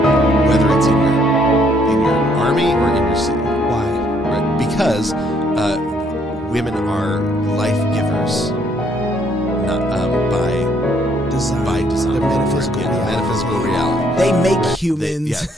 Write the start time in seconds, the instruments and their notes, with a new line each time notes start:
0.00 double bass section C#2, grand piano C#2, french horn section A3 E4, viola section C#4, cello section D#4, violin section E4 C#5, clarinet E4, flute A5
0.04 grand piano D#5 D#6
0.17 grand piano C#3, viola section A3, violin section C#4 A4
0.34 grand piano A3, viola section C#4, violin section E4 C#5
0.51 viola section A3, violin section C#4 A4, grand piano E4
0.68 double bass section C#2, french horn section A3 E4, cello section C#4, viola section C#4, violin section E4, clarinet E4, grand piano A4 C#5 A5 C#6, flute A5
0.72 violin section C#5
0.85 viola section A3, violin section C#4, grand piano E4
0.89 violin section A4
1.01 viola section C#4, violin section E4, grand piano E5
1.05 violin section C#5
1.17 viola section A3, violin section C#4 A4, grand piano A5
1.34 double bass section C#2, viola section C#4, violin section E4 C#5, grand piano E5
1.50 viola section A3, violin section C#4 A4, grand piano A4
1.67 viola section C#4, violin section E4 C#5, grand piano E4
1.85 grand piano A3, viola section A3, violin section C#4 A4
2.01 double bass section D2, french horn section G#3 F4, cello section B3, violin section F4 B4, clarinet F4, flute G#5, grand piano B5
2.06 grand piano D2 B4 G#5, viola section B3
2.18 violin section D4 G#4, viola section D4
2.23 grand piano D3
2.36 viola section B3, violin section F4 B4
2.41 grand piano D4
2.53 violin section D4 G#4, viola section D4
2.58 grand piano F4
2.69 double bass section D2, cello section A#3, violin section F4 B4
2.74 viola section B3, grand piano G#4 A#4 A#5
2.87 violin section D4 G#4
2.92 viola section D4, grand piano D5
3.06 viola section B3, violin section F4 B4
3.10 grand piano F5
3.24 violin section D4 G#4, viola section D4, grand piano G#5
3.43 double bass section D2, french horn section G#3 F4, cello section G#3, viola section B3, violin section F4 B4, clarinet F4, grand piano F5 G#5, flute G#5
3.47 grand piano G#4
3.60 violin section D4 G#4, viola section D4, grand piano D5
3.82 viola section B3, violin section F4 B4, grand piano G#4
4.01 violin section D4 G#4, viola section D4, grand piano F4
4.22 double bass section D#2, grand piano D#2 G#4 D#5 G#5, viola section G3, cello section G#3, french horn section A#3 D#4, violin section D#4 G4, clarinet D#4, flute A#5
4.44 grand piano A#2, viola section A#3, violin section G4 A#4
4.66 viola section G3, grand piano A#3, violin section D#4 G4
4.86 viola section A#3, grand piano D#4, violin section G4 A#4
5.07 double bass section D#2, cello section G3, viola section G3, french horn section A#3 D#4, violin section D#4 G4, clarinet D#4, grand piano A#4 G5, flute A#5
5.12 grand piano G4 D#5
5.28 viola section A#3, grand piano D#4, violin section G4 A#4
5.49 viola section G3, violin section D#4 G4, grand piano D#5
5.69 viola section A#3, violin section G4 A#4, grand piano A#5
5.89 double bass section D#2, viola section G3, violin section D#4, grand piano D#5
5.93 violin section G4
6.08 viola section A#3, violin section G4 A#4
6.14 grand piano A#4
6.30 viola section G3, violin section D#4 G4, grand piano D#4
6.51 viola section A#3, violin section G4 A#4
6.55 grand piano A#3
6.69 double bass section G#1, cello section G#2, viola section G#3 D#4, grand piano B4
6.73 grand piano G#2 D#4 G#4, violin section B4
6.98 grand piano G#3
7.07 viola section A#3
7.22 grand piano D#4
7.42 viola section B3, violin section D#5
7.46 grand piano G#3
7.61 grand piano D#5
7.69 grand piano D#4
7.78 grand piano E5
7.92 grand piano D#3
7.98 grand piano F#5
8.09 double bass section A#1, cello section A#2, grand piano G#3, viola section C#4, violin section A#4 C#5
8.13 grand piano B4 D#5 G#5
8.35 grand piano F#3
8.46 viola section D#4, violin section B4
8.57 grand piano G#3
8.79 double bass section B1, grand piano B1 F#5, cello section B2, viola section G#3 D#4, violin section G#4 D#5
9.01 grand piano G#3
9.12 violin section C#5
9.23 grand piano D#4
9.47 grand piano G#3 E5, viola section G#3, violin section B4
9.63 grand piano D#5
9.68 grand piano D#4
9.80 grand piano E5
9.91 grand piano B2
9.96 grand piano C#5
10.12 grand piano G#3 G#4 B4 D#5, viola section B3
10.39 grand piano F#3
10.60 grand piano G#3
10.66 grand piano B4
10.82 grand piano C#2 E4 G#4 C#5, double bass section C#2, cello section C#3, viola section A#3 E4, violin section G#4 A#4
11.05 grand piano G#3
11.16 viola section F#4, violin section G#4
11.27 grand piano E4
11.48 viola section G#3 E4, grand piano G#3
11.72 grand piano E4
11.85 viola section E4
11.98 grand piano G#2
12.21 viola section G#3 C#4, grand piano G#3 C#5 E5 A#5, violin section F#4 G#4
12.46 grand piano F#3
12.54 viola section D#4
12.67 grand piano G#3
12.84 double bass section E1, cello section E2, viola section C#4 E4, violin section E4 G#4, grand piano C#5 E5 G#5
12.88 grand piano E2
13.08 grand piano G#3
13.15 grand piano A#5
13.29 grand piano E4 C#6
13.38 grand piano B5
13.48 viola section A#3 C#4, grand piano C#6
13.52 grand piano G#3 B5
13.64 grand piano A#5
13.74 grand piano E4 G#5
13.83 grand piano F#5
13.98 grand piano E3 D#5
14.15 viola section G#3 C#4, grand piano G#3 G#4 C#5 E5, violin section G#4 C#5
14.32 grand piano F#5
14.42 grand piano F#3
14.48 grand piano A#5
14.61 grand piano G#3
14.67 grand piano G#5